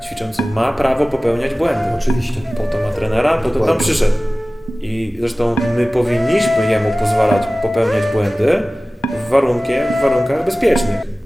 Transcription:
0, 0, Header, 1, 3, 480
1, 0, Start_track
1, 0, Tempo, 853485
1, 228, Time_signature, 2, 2, 24, 8
1, 2144, Tempo, 882353
1, 3584, Tempo, 862069
1, 6128, End_track
2, 0, Start_track
2, 0, Title_t, "Shakuhachi"
2, 0, Program_c, 0, 77
2, 0, Note_on_c, 0, 77, 74
2, 229, Note_off_c, 0, 77, 0
2, 429, Note_on_c, 0, 77, 52
2, 459, Note_on_c, 0, 76, 80
2, 467, Note_off_c, 0, 77, 0
2, 682, Note_on_c, 0, 74, 79
2, 691, Note_off_c, 0, 76, 0
2, 914, Note_off_c, 0, 74, 0
2, 918, Note_on_c, 0, 77, 90
2, 1152, Note_off_c, 0, 77, 0
2, 1375, Note_on_c, 0, 76, 65
2, 1415, Note_on_c, 0, 74, 97
2, 1423, Note_off_c, 0, 76, 0
2, 1654, Note_on_c, 0, 70, 79
2, 1663, Note_off_c, 0, 74, 0
2, 1898, Note_off_c, 0, 70, 0
2, 1901, Note_on_c, 0, 69, 76
2, 2844, Note_off_c, 0, 69, 0
2, 3113, Note_on_c, 0, 74, 89
2, 3333, Note_off_c, 0, 74, 0
2, 3355, Note_on_c, 0, 76, 110
2, 3845, Note_on_c, 0, 77, 104
2, 3854, Note_off_c, 0, 76, 0
2, 4092, Note_on_c, 0, 76, 102
2, 4101, Note_off_c, 0, 77, 0
2, 4320, Note_off_c, 0, 76, 0
2, 4337, Note_on_c, 0, 74, 100
2, 4547, Note_off_c, 0, 74, 0
2, 4576, Note_on_c, 0, 74, 88
2, 4899, Note_off_c, 0, 74, 0
2, 5049, Note_on_c, 0, 74, 92
2, 5233, Note_on_c, 0, 77, 83
2, 5241, Note_off_c, 0, 74, 0
2, 5294, Note_on_c, 0, 76, 113
2, 5302, Note_off_c, 0, 77, 0
2, 5755, Note_on_c, 0, 77, 92
2, 5763, Note_off_c, 0, 76, 0
2, 6002, Note_on_c, 0, 76, 91
2, 6010, Note_off_c, 0, 77, 0
2, 6128, Note_off_c, 0, 76, 0
2, 6128, End_track
3, 0, Start_track
3, 0, Title_t, "Taiko and cinematic ensemble drums"
3, 219, Note_on_c, 9, 37, 64
3, 219, Note_on_c, 9, 48, 59
3, 275, Note_off_c, 9, 37, 0
3, 275, Note_off_c, 9, 48, 0
3, 1181, Note_on_c, 9, 37, 48
3, 1181, Note_on_c, 9, 48, 59
3, 1237, Note_off_c, 9, 37, 0
3, 1237, Note_off_c, 9, 48, 0
3, 1421, Note_on_c, 9, 48, 37
3, 1478, Note_off_c, 9, 48, 0
3, 2138, Note_on_c, 9, 37, 47
3, 2138, Note_on_c, 9, 48, 43
3, 2193, Note_off_c, 9, 37, 0
3, 2193, Note_off_c, 9, 48, 0
3, 2617, Note_on_c, 9, 48, 39
3, 2672, Note_off_c, 9, 48, 0
3, 3102, Note_on_c, 9, 37, 65
3, 3102, Note_on_c, 9, 48, 69
3, 3156, Note_off_c, 9, 37, 0
3, 3156, Note_off_c, 9, 48, 0
3, 3586, Note_on_c, 9, 48, 42
3, 3641, Note_off_c, 9, 48, 0
3, 4060, Note_on_c, 9, 37, 57
3, 4060, Note_on_c, 9, 48, 63
3, 4116, Note_off_c, 9, 37, 0
3, 4116, Note_off_c, 9, 48, 0
3, 5020, Note_on_c, 9, 37, 64
3, 5020, Note_on_c, 9, 48, 60
3, 5075, Note_off_c, 9, 37, 0
3, 5075, Note_off_c, 9, 48, 0
3, 5499, Note_on_c, 9, 48, 48
3, 5555, Note_off_c, 9, 48, 0
3, 5977, Note_on_c, 9, 37, 59
3, 5977, Note_on_c, 9, 48, 56
3, 6032, Note_off_c, 9, 37, 0
3, 6032, Note_off_c, 9, 48, 0
3, 6128, End_track
0, 0, End_of_file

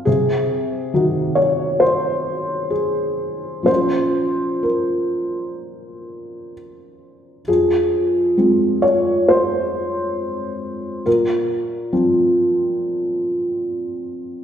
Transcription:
0, 0, Header, 1, 2, 480
1, 0, Start_track
1, 0, Key_signature, -5, "minor"
1, 0, Tempo, 890208
1, 36, Time_signature, 4, 2, 24, 8
1, 1477, Tempo, 955414
1, 2917, Tempo, 920245
1, 4837, Tempo, 878477
1, 7651, End_track
2, 0, Start_track
2, 0, Title_t, "Felt piano"
2, 0, Program_c, 0, 0
2, 0, Control_c, 0, 64, 127
2, 29, Note_on_c, 0, 68, 62
2, 37, Note_on_c, 0, 48, 46
2, 45, Control_c, 0, 64, 0
2, 147, Control_c, 0, 64, 127
2, 495, Note_off_c, 0, 48, 0
2, 505, Note_on_c, 0, 51, 36
2, 509, Note_on_c, 0, 63, 35
2, 510, Note_on_c, 0, 66, 38
2, 730, Note_on_c, 0, 73, 65
2, 743, Note_off_c, 0, 68, 0
2, 970, Note_on_c, 0, 72, 63
2, 978, Note_off_c, 0, 73, 0
2, 1458, Note_on_c, 0, 68, 49
2, 1469, Note_off_c, 0, 72, 0
2, 1923, Note_on_c, 0, 46, 33
2, 1926, Note_on_c, 0, 53, 26
2, 1930, Note_off_c, 0, 51, 0
2, 1930, Note_on_c, 0, 61, 25
2, 1932, Note_off_c, 0, 63, 0
2, 1932, Note_off_c, 0, 66, 0
2, 1939, Note_on_c, 0, 72, 59
2, 1941, Note_on_c, 0, 65, 27
2, 1943, Note_off_c, 0, 68, 0
2, 1962, Control_c, 0, 64, 0
2, 2044, Control_c, 0, 64, 127
2, 2426, Note_on_c, 0, 70, 44
2, 2430, Note_off_c, 0, 72, 0
2, 3401, Note_off_c, 0, 70, 0
2, 3856, Note_off_c, 0, 46, 0
2, 3858, Note_off_c, 0, 53, 0
2, 3860, Note_off_c, 0, 61, 0
2, 3865, Note_off_c, 0, 65, 0
2, 3894, Note_on_c, 0, 68, 61
2, 3898, Note_on_c, 0, 41, 40
2, 3902, Control_c, 0, 64, 0
2, 4002, Control_c, 0, 64, 127
2, 4353, Note_off_c, 0, 41, 0
2, 4360, Note_on_c, 0, 56, 34
2, 4363, Note_on_c, 0, 60, 34
2, 4365, Note_on_c, 0, 65, 41
2, 4595, Note_on_c, 0, 73, 62
2, 4603, Note_off_c, 0, 68, 0
2, 4836, Note_off_c, 0, 73, 0
2, 4836, Note_on_c, 0, 72, 68
2, 5784, Note_off_c, 0, 56, 0
2, 5786, Note_off_c, 0, 60, 0
2, 5787, Note_off_c, 0, 65, 0
2, 5805, Note_on_c, 0, 70, 63
2, 5806, Note_off_c, 0, 72, 0
2, 5809, Note_on_c, 0, 46, 44
2, 5818, Control_c, 0, 64, 0
2, 5901, Control_c, 0, 64, 127
2, 6277, Note_off_c, 0, 46, 0
2, 6279, Note_on_c, 0, 53, 34
2, 6280, Note_on_c, 0, 60, 38
2, 6280, Note_on_c, 0, 65, 37
2, 7651, Note_off_c, 0, 53, 0
2, 7651, Note_off_c, 0, 60, 0
2, 7651, Note_off_c, 0, 65, 0
2, 7651, Note_off_c, 0, 70, 0
2, 7651, End_track
0, 0, End_of_file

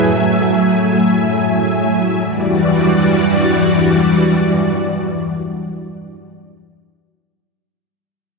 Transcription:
0, 0, Header, 1, 2, 480
1, 0, Start_track
1, 0, Tempo, 500000
1, 8052, End_track
2, 0, Start_track
2, 0, Title_t, "String machine"
2, 0, Program_c, 0, 50
2, 0, Note_on_c, 0, 54, 85
2, 0, Note_on_c, 0, 57, 74
2, 0, Note_on_c, 0, 76, 87
2, 0, Note_on_c, 0, 80, 76
2, 2085, Note_off_c, 0, 80, 0
2, 2086, Note_off_c, 0, 54, 0
2, 2086, Note_off_c, 0, 57, 0
2, 2086, Note_off_c, 0, 76, 0
2, 2120, Note_on_c, 0, 52, 84
2, 2120, Note_on_c, 0, 55, 76
2, 2120, Note_on_c, 0, 66, 79
2, 2121, Note_on_c, 0, 74, 88
2, 6060, Note_off_c, 0, 52, 0
2, 6060, Note_off_c, 0, 55, 0
2, 6060, Note_off_c, 0, 66, 0
2, 6061, Note_off_c, 0, 74, 0
2, 8052, End_track
0, 0, End_of_file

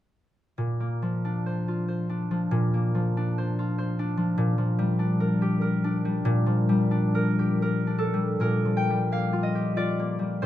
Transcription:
0, 0, Header, 1, 2, 480
1, 0, Start_track
1, 0, Key_signature, -2, "major"
1, 0, Tempo, 677966
1, 414, Time_signature, 3, 2, 24, 8
1, 888, Tempo, 643777
1, 2328, Tempo, 614754
1, 4248, Tempo, 638298
1, 5208, Tempo, 705882
1, 5688, Tempo, 755668
1, 6648, Tempo, 642398
1, 7631, End_track
2, 0, Start_track
2, 0, Title_t, "Harp"
2, 0, Program_c, 0, 46
2, 409, Note_on_c, 0, 46, 49
2, 568, Note_on_c, 0, 58, 34
2, 725, Note_on_c, 0, 53, 37
2, 883, Note_on_c, 0, 62, 36
2, 1043, Note_on_c, 0, 72, 39
2, 1207, Note_on_c, 0, 65, 33
2, 1348, Note_off_c, 0, 72, 0
2, 1357, Note_on_c, 0, 72, 35
2, 1506, Note_off_c, 0, 62, 0
2, 1515, Note_on_c, 0, 62, 34
2, 1665, Note_off_c, 0, 53, 0
2, 1674, Note_on_c, 0, 53, 38
2, 1817, Note_off_c, 0, 46, 0
2, 1826, Note_on_c, 0, 46, 55
2, 1863, Note_off_c, 0, 58, 0
2, 1994, Note_on_c, 0, 58, 36
2, 2141, Note_off_c, 0, 53, 0
2, 2150, Note_on_c, 0, 53, 40
2, 2307, Note_off_c, 0, 62, 0
2, 2316, Note_on_c, 0, 62, 42
2, 2471, Note_off_c, 0, 72, 0
2, 2480, Note_on_c, 0, 72, 43
2, 2633, Note_off_c, 0, 65, 0
2, 2642, Note_on_c, 0, 65, 40
2, 2785, Note_off_c, 0, 72, 0
2, 2795, Note_on_c, 0, 72, 43
2, 2947, Note_off_c, 0, 62, 0
2, 2956, Note_on_c, 0, 62, 44
2, 3090, Note_off_c, 0, 53, 0
2, 3099, Note_on_c, 0, 53, 39
2, 3248, Note_off_c, 0, 46, 0
2, 3257, Note_on_c, 0, 46, 59
2, 3294, Note_off_c, 0, 72, 0
2, 3406, Note_off_c, 0, 53, 0
2, 3416, Note_on_c, 0, 53, 45
2, 3577, Note_on_c, 0, 55, 51
2, 3728, Note_off_c, 0, 62, 0
2, 3737, Note_on_c, 0, 62, 44
2, 3903, Note_on_c, 0, 70, 51
2, 4070, Note_on_c, 0, 67, 47
2, 4215, Note_off_c, 0, 70, 0
2, 4224, Note_on_c, 0, 70, 51
2, 4388, Note_off_c, 0, 62, 0
2, 4397, Note_on_c, 0, 62, 52
2, 4544, Note_off_c, 0, 55, 0
2, 4553, Note_on_c, 0, 55, 50
2, 4694, Note_off_c, 0, 46, 0
2, 4703, Note_on_c, 0, 46, 75
2, 4854, Note_off_c, 0, 53, 0
2, 4864, Note_on_c, 0, 53, 45
2, 4995, Note_off_c, 0, 58, 0
2, 5025, Note_off_c, 0, 55, 0
2, 5034, Note_on_c, 0, 55, 55
2, 5191, Note_off_c, 0, 62, 0
2, 5200, Note_on_c, 0, 62, 49
2, 5353, Note_off_c, 0, 70, 0
2, 5362, Note_on_c, 0, 70, 53
2, 5518, Note_off_c, 0, 67, 0
2, 5527, Note_on_c, 0, 67, 44
2, 5594, Note_off_c, 0, 65, 0
2, 5676, Note_off_c, 0, 70, 0
2, 5684, Note_on_c, 0, 70, 51
2, 5835, Note_off_c, 0, 62, 0
2, 5842, Note_on_c, 0, 62, 42
2, 5915, Note_on_c, 0, 69, 63
2, 6004, Note_off_c, 0, 55, 0
2, 6011, Note_on_c, 0, 55, 41
2, 6172, Note_off_c, 0, 46, 0
2, 6175, Note_off_c, 0, 70, 0
2, 6178, Note_on_c, 0, 46, 47
2, 6184, Note_on_c, 0, 70, 55
2, 6331, Note_off_c, 0, 53, 0
2, 6338, Note_on_c, 0, 53, 35
2, 6347, Note_off_c, 0, 69, 0
2, 6413, Note_on_c, 0, 79, 64
2, 6490, Note_off_c, 0, 55, 0
2, 6498, Note_on_c, 0, 55, 38
2, 6635, Note_on_c, 0, 58, 37
2, 6640, Note_on_c, 0, 77, 64
2, 6790, Note_on_c, 0, 65, 43
2, 6867, Note_on_c, 0, 75, 53
2, 6948, Note_off_c, 0, 67, 0
2, 6957, Note_on_c, 0, 67, 39
2, 7110, Note_off_c, 0, 65, 0
2, 7117, Note_on_c, 0, 65, 42
2, 7119, Note_on_c, 0, 74, 64
2, 7280, Note_off_c, 0, 58, 0
2, 7283, Note_off_c, 0, 75, 0
2, 7289, Note_on_c, 0, 58, 39
2, 7425, Note_off_c, 0, 55, 0
2, 7434, Note_on_c, 0, 55, 39
2, 7606, Note_on_c, 0, 72, 70
2, 7625, Note_off_c, 0, 46, 0
2, 7631, Note_off_c, 0, 53, 0
2, 7631, Note_off_c, 0, 55, 0
2, 7631, Note_off_c, 0, 58, 0
2, 7631, Note_off_c, 0, 62, 0
2, 7631, Note_off_c, 0, 65, 0
2, 7631, Note_off_c, 0, 67, 0
2, 7631, Note_off_c, 0, 70, 0
2, 7631, Note_off_c, 0, 72, 0
2, 7631, Note_off_c, 0, 74, 0
2, 7631, Note_off_c, 0, 77, 0
2, 7631, Note_off_c, 0, 79, 0
2, 7631, End_track
0, 0, End_of_file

